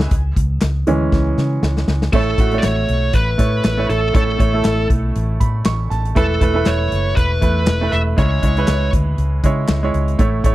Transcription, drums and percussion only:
0.00 snare loud
0.11 kick loud
0.11 closed hi-hat medium
0.36 kick medium
0.36 closed hi-hat medium
0.61 snare medium
0.61 clap medium
0.61 closed hi-hat medium
0.87 closed hi-hat medium
1.12 kick medium
1.12 snare soft
1.38 snare medium
1.63 snare medium
1.77 snare medium
1.88 snare medium
2.02 snare medium
2.13 kick loud
2.13 crash medium
2.38 kick medium
2.38 closed hi-hat medium
2.52 closed hi-hat soft
2.63 snare medium
2.63 clap medium
2.63 closed hi-hat medium
2.89 closed hi-hat medium
3.13 kick medium
3.13 closed hi-hat medium
3.39 kick medium
3.39 closed hi-hat medium
3.64 snare loud
3.64 clap medium
3.64 closed hi-hat medium
3.90 closed hi-hat medium
4.15 kick loud
4.15 closed hi-hat medium
4.40 kick medium
4.40 closed hi-hat medium
4.64 snare medium
4.64 clap medium
4.64 closed hi-hat medium
4.90 kick medium
4.90 closed hi-hat medium
5.16 closed hi-hat medium
5.41 kick medium
5.41 closed hi-hat medium
5.65 snare loud
5.65 clap medium
5.65 closed hi-hat medium
5.91 snare soft
5.91 closed hi-hat medium
6.05 closed hi-hat medium
6.16 kick medium
6.16 closed hi-hat medium
6.41 kick medium
6.41 closed hi-hat medium
6.66 snare medium
6.66 clap medium
6.66 closed hi-hat medium
6.92 closed hi-hat medium
7.17 kick medium
7.17 closed hi-hat medium
7.42 kick medium
7.42 closed hi-hat medium
7.67 snare loud
7.67 clap medium
7.67 closed hi-hat medium
7.92 closed hi-hat medium
8.18 kick loud
8.18 closed hi-hat medium
8.43 kick medium
8.43 closed hi-hat medium
8.57 closed hi-hat soft
8.67 snare loud
8.67 clap medium
8.67 closed hi-hat medium
8.93 kick medium
8.93 closed hi-hat medium
9.18 closed hi-hat medium
9.44 kick medium
9.44 closed hi-hat medium
9.68 snare loud
9.68 clap medium
9.68 closed hi-hat medium
9.94 closed hi-hat medium
10.08 closed hi-hat soft
10.19 kick loud
10.19 closed hi-hat medium
10.44 kick medium
10.44 closed hi-hat medium

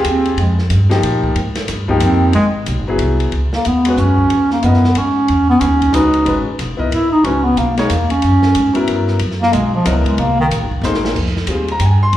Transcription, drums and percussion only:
0.04 hi-hat pedal medium
0.04 ride medium
0.25 ride soft
0.38 ride medium
0.59 snare soft
0.70 hi-hat pedal medium
0.70 ride medium
0.91 snare medium
0.91 ride soft
1.03 ride medium
1.24 kick medium
1.36 ride medium
1.55 snare medium
1.55 ride medium
1.68 snare soft
1.68 hi-hat pedal medium
1.68 ride medium
1.89 kick medium
2.00 hi-hat pedal medium
2.00 ride medium
2.33 ride medium
2.66 hi-hat pedal medium
2.66 ride medium
2.99 ride medium
3.20 ride soft
3.32 ride medium
3.53 snare medium
3.65 hi-hat pedal soft
3.65 ride medium
3.85 ride medium
3.97 hi-hat pedal medium
4.18 kick soft
4.30 ride medium
4.51 snare soft
4.63 hi-hat pedal medium
4.63 ride medium
4.74 snare soft
4.84 snare soft
4.95 ride medium
5.28 ride medium
5.61 hi-hat pedal medium
5.61 ride medium
5.82 kick soft
5.82 ride soft
5.94 hi-hat pedal medium
5.94 ride medium
6.14 ride soft
6.26 ride medium
6.59 snare soft
6.59 hi-hat pedal medium
6.59 ride medium
6.79 kick medium
6.92 ride medium
7.24 ride medium
7.57 hi-hat pedal medium
7.57 ride medium
7.77 snare soft
7.77 ride medium
7.90 hi-hat pedal medium
7.90 ride medium
8.10 ride medium
8.22 ride medium
8.42 snare medium
8.55 hi-hat pedal medium
8.55 ride medium
8.75 ride medium
8.88 ride medium
9.08 snare soft
9.19 ride medium
9.31 snare soft
9.43 snare soft
9.53 hi-hat pedal medium
9.53 ride medium
9.85 hi-hat pedal medium
9.85 ride medium
10.06 kick medium
10.06 ride soft
10.18 ride medium
10.51 hi-hat pedal medium
10.51 ride medium
10.71 kick medium
10.83 snare medium
10.83 hi-hat pedal medium
10.94 snare medium
11.05 snare medium
11.16 kick medium
11.16 crash medium
11.26 snare soft
11.37 snare soft
11.47 hi-hat pedal soft
11.47 ride medium
11.68 ride soft
11.80 hi-hat pedal medium
11.80 ride medium
12.13 ride medium

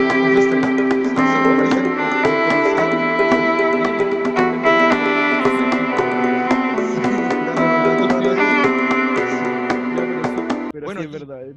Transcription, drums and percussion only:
0.10 cajon bass medium
0.10 cajon slap soft
0.37 cajon slap soft
0.51 cajon slap soft
0.63 cajon bass medium
0.91 cajon slap soft
1.05 cajon slap soft
1.17 cajon bass soft
1.71 cajon bass medium
1.71 cajon slap medium
1.98 cajon slap soft
2.25 cajon bass medium
2.50 cajon slap medium
2.78 cajon bass medium
2.78 cajon slap soft
3.05 cajon slap soft
3.32 cajon bass medium
3.32 cajon slap soft
3.58 cajon slap soft
3.85 cajon bass medium
3.85 cajon slap soft
3.99 cajon bass soft
4.11 cajon slap soft
4.25 cajon slap soft
4.39 cajon bass medium
4.39 cajon slap soft
4.66 cajon slap soft
4.79 cajon slap soft
4.92 cajon bass soft
4.92 cajon slap soft
5.05 cajon slap soft
5.32 cajon slap soft
5.45 cajon bass medium
5.59 cajon slap soft
5.72 cajon slap medium
5.98 cajon bass medium
5.98 cajon slap soft
6.24 cajon slap soft
6.38 cajon slap soft
6.51 cajon bass medium
6.51 cajon slap soft
6.64 cajon slap soft
6.92 cajon slap soft
7.04 cajon bass medium
7.18 cajon slap soft
7.30 cajon slap soft
7.57 cajon bass medium
7.57 cajon slap soft
7.84 cajon slap soft
7.98 cajon slap soft
8.10 cajon bass medium
8.10 cajon slap soft
8.24 cajon slap soft
8.51 cajon slap soft
8.64 cajon bass medium
8.78 cajon slap soft
8.91 cajon slap soft
9.17 cajon bass soft
9.57 cajon slap soft
9.70 cajon bass soft
9.70 cajon slap medium
9.98 cajon slap soft
10.24 cajon bass medium
10.50 cajon slap medium
10.63 cajon slap soft

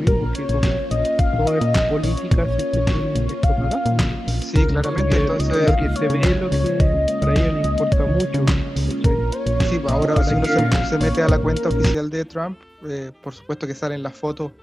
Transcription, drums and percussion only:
0.07 kick loud
0.07 closed hi-hat medium
0.35 closed hi-hat medium
0.49 closed hi-hat soft
0.63 kick loud
0.63 snare loud
0.63 closed hi-hat medium
0.91 closed hi-hat medium
1.05 closed hi-hat medium
1.19 kick loud
1.19 closed hi-hat medium
1.47 closed hi-hat medium
1.61 closed hi-hat medium
1.75 kick loud
1.75 snare loud
1.75 clap loud
1.75 closed hi-hat medium
2.03 open hi-hat medium
2.17 closed hi-hat medium
2.31 kick loud
2.31 closed hi-hat medium
2.59 closed hi-hat medium
2.74 closed hi-hat soft
2.87 kick loud
2.87 snare loud
2.87 closed hi-hat medium
3.16 closed hi-hat medium
3.29 closed hi-hat medium
3.43 kick loud
3.43 closed hi-hat medium
3.71 closed hi-hat medium
3.86 closed hi-hat medium
3.99 kick loud
3.99 snare loud
3.99 clap loud
3.99 closed hi-hat medium
4.28 open hi-hat medium
4.42 closed hi-hat medium
4.56 kick loud
4.56 closed hi-hat medium
4.84 closed hi-hat medium
4.98 closed hi-hat medium
5.12 kick loud
5.12 snare loud
5.12 closed hi-hat medium
5.40 closed hi-hat medium
5.54 closed hi-hat medium
5.68 kick loud
5.68 closed hi-hat medium
5.96 closed hi-hat medium
6.10 closed hi-hat medium
6.24 kick loud
6.24 snare loud
6.24 clap loud
6.24 closed hi-hat medium
6.52 open hi-hat medium
6.66 closed hi-hat medium
6.80 kick loud
6.80 closed hi-hat medium
7.08 closed hi-hat medium
7.22 closed hi-hat medium
7.36 kick loud
7.36 snare loud
7.36 closed hi-hat medium
7.64 closed hi-hat medium
7.78 closed hi-hat medium
7.92 kick loud
7.92 closed hi-hat medium
8.20 closed hi-hat medium
8.34 closed hi-hat medium
8.48 kick loud
8.48 snare loud
8.48 clap loud
8.48 closed hi-hat medium
8.76 open hi-hat medium
8.91 closed hi-hat medium
9.04 kick loud
9.04 closed hi-hat medium
9.32 closed hi-hat medium
9.47 closed hi-hat medium
9.60 kick loud
9.60 snare loud
9.60 closed hi-hat medium
9.89 closed hi-hat medium
10.02 closed hi-hat medium
10.16 kick loud
10.16 closed hi-hat medium
10.44 closed hi-hat medium
10.59 closed hi-hat medium
10.72 kick loud
10.72 snare loud
10.72 clap loud
10.72 closed hi-hat medium
11.01 open hi-hat medium
11.15 closed hi-hat medium
11.29 kick loud
11.29 closed hi-hat medium
11.57 closed hi-hat medium
11.71 closed hi-hat medium
11.84 kick loud
11.84 snare loud
11.84 closed hi-hat medium

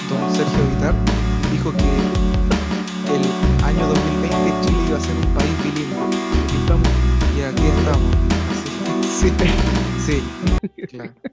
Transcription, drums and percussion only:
0.34 ride medium
0.54 snare soft
1.07 snare loud
1.07 ride medium
1.43 snare medium
1.43 ride medium
1.79 kick loud
1.79 ride medium
1.99 snare soft
2.15 kick medium
2.15 ride medium
2.34 kick medium
2.51 snare loud
2.51 ride medium
2.71 snare soft
2.88 ride medium
3.07 ride soft
3.23 ride medium
3.43 snare soft
3.59 kick loud
3.59 ride medium
3.95 snare loud
3.95 ride medium
4.32 ride medium
4.67 kick loud
4.67 ride medium
4.87 ride soft
5.04 ride medium
5.23 kick medium
5.39 snare loud
5.39 ride medium
5.59 snare soft
5.76 ride medium
6.12 ride medium
6.32 snare soft
6.49 ride medium
6.68 kick medium
6.84 snare loud
6.84 ride medium
7.21 snare medium
7.21 ride medium
7.57 kick loud
7.57 ride medium
7.77 snare soft
7.94 kick medium
7.94 ride medium
8.13 kick medium
8.30 snare loud
8.30 ride medium
8.50 snare soft
8.66 ride medium
8.86 ride soft
9.03 ride medium
9.23 snare soft
9.39 snare medium
9.39 ride medium
9.48 snare medium
9.48 ride medium
9.58 snare medium
9.58 ride medium
9.66 snare medium
9.66 ride medium
9.75 snare loud
9.75 ride medium
10.11 ride medium
10.47 kick loud
10.47 ride medium

